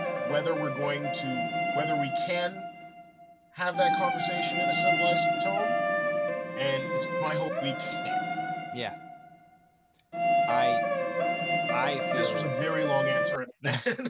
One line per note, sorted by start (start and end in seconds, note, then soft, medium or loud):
0.06 0.18 C5 medium
0.16 0.31 D5 medium
0.30 0.41 C5 medium
0.43 0.58 C5 medium
0.56 0.83 D5 medium
0.82 1.01 C5 medium
1.03 2.84 F5 medium
3.75 4.05 G5 medium
4.04 5.60 F5 loud
5.59 6.30 D5 medium
6.28 7.59 C5 medium
7.57 8.07 F5 medium
8.07 8.21 F#5 medium
8.21 8.35 F5 medium
8.35 8.49 F#5 medium
8.49 8.98 F5 medium
10.15 10.51 F5 medium
10.50 10.87 D5 medium
10.85 11.22 C5 medium
11.20 11.70 F5 medium
11.69 11.85 D5 medium
11.83 12.01 C5 medium
12.00 12.13 F5 medium
12.11 12.24 D5 medium
12.22 12.36 C5 medium
12.34 12.48 D5 medium
12.46 12.60 C5 medium
12.59 12.73 D5 medium
12.72 12.86 C5 medium
12.85 13.34 D5 medium